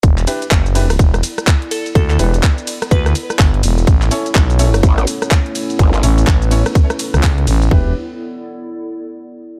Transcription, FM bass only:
X:1
M:4/4
L:1/16
Q:"Swing 16ths" 1/4=125
K:Amix
V:1 name="FM bass" clef=bass
E,,,2 z2 F,,,4 E,,,2 z6 | D,,2 E,,,2 z4 D,,2 z2 G,,,2 E,,,2 | A,,,2 z2 B,,,4 z8 | z2 A,,,2 z6 z C,,3 A,,,2 |
E,,,2 z12 z2 |]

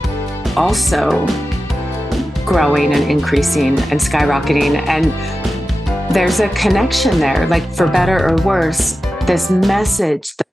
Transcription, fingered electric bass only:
X:1
M:4/4
L:1/8
Q:"Swing" 1/4=144
K:C
V:1 name="Fingered electric bass" clef=bass
G,,,2 B,,, C,, D,, E,, D,, B,,, | C,,2 D,, C,, E,,2 E,, E,, | F,,2 E,, C,, _B,,, D,, C,,2 | G,,,2 B,,, A,,, G,,,2 D,, B,,, |
C,,2 D,, E,, B,,, A,,, G,,,2 | C,,2 D,,2 E,,2 C,, B,,, |]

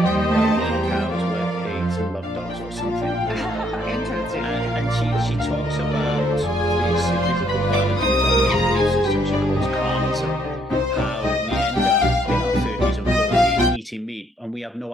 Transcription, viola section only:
X:1
M:2/4
L:1/8
Q:1/4=114
K:Bb
V:1 name="Viola section"
[ce]2 [Gc]2 | [Bd]2 [Ac] z | z2 F2 | A2 c2 |
B2 d A | B2 A2 | [K:Cm] A2 c2 | =B2 c _B |
A2 G2 | e3 z | [CE] [CE] [CE] [CE] | [G,D] [G,D] [G,D] [G,D] |
[G,F] [G,F] [G,F] [G,F] |]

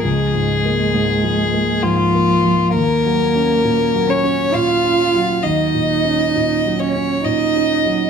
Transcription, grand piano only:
X:1
M:3/4
L:1/8
Q:1/4=67
K:Ebm
V:1 name="Grand piano" clef=bass
(3[D,,F,] A,, B, (3A,, F, B, (3A,, B, F, | (3E,, G, D (3B,, G, D (3B,, D G, | (3E,, B,, D (3B,, G, D (3B,, D G, |]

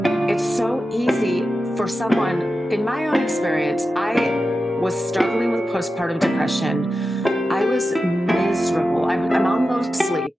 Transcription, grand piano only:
X:1
M:6/8
L:1/8
Q:3/8=58
K:F
V:1 name="Grand piano"
[A,DEFd]2 z [B,D_E=Ec]2 z | [A,DFBc]2 z [A,_EFc]2 z | [B,FG_d]2 z [B,FG_A=A]2 z | [CDEBd]2 z [CEBc]2 z |
[CF_A=Ae]2 z [CF_A=Ae]2 z |]
V:2 name="Grand piano" clef=bass
[D,,D,]3 [C,,C,]3 | [D,,D,]3 [A,,,A,,]3 | [B,,,B,,]6 | [C,,C,]6 |
[F,,,F,,]6 |]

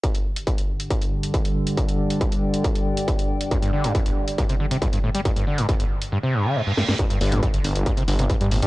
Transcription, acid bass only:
X:1
M:4/4
L:1/16
Q:1/4=138
K:Cdor
V:1 name="Acid bass" clef=bass
z16 | z16 | G,, G,, D, G,, G,, G,,, z2 G,, C, D, C, G,, G,, A,, G, | G,, G,, D, G,, G,, G,,, z2 G,, C, G,, D, G,, G,, G,, G,, |
G,, G,, D, G,, G,, G,,, z2 G,, C, D, C, G,, G,, A,, G, |]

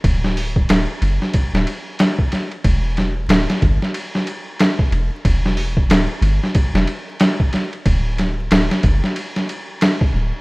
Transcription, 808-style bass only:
X:1
M:4/4
L:1/16
Q:"Swing 16ths" 1/4=92
K:Dmix
V:1 name="808-style bass" clef=bass
D,,,4 D,,, z F,,, z2 D,,, z6 | E,,,4 D,,, z G,,, z6 z E,,, z | E,,,4 D,,, z G,,, z2 E,,, z6 | D,,,4 D,,, z F,,, z6 z D,,, z |]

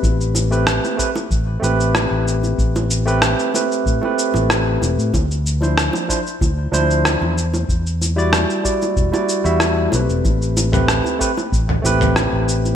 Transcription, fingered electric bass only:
X:1
M:4/4
L:1/16
Q:1/4=94
K:Am
V:1 name="Fingered electric bass" clef=bass
A,,,4- A,,, z3 A,,,2 A,,,3 A,,,3 | A,,,4- A,,, z3 A,, z2 A,,,3 E,,, A,, | D,,4- D,, z3 D,,2 D,,3 E,,3 | E,,4- E,, z3 E,,, z2 E,,3 B,,, E,,, |
A,,,4- A,,, z3 A,,,2 A,,,3 A,,,3 |]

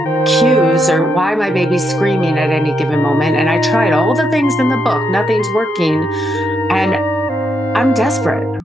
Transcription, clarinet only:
X:1
M:6/8
L:1/8
Q:3/8=42
K:Eb
V:1 name="Clarinet"
E C D E2 z | F3 D2 z | E3 C3 |]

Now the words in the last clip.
cues or why my baby's screaming at any given moment. And I tried all the things in the book, nothing's working. And I'm desperate.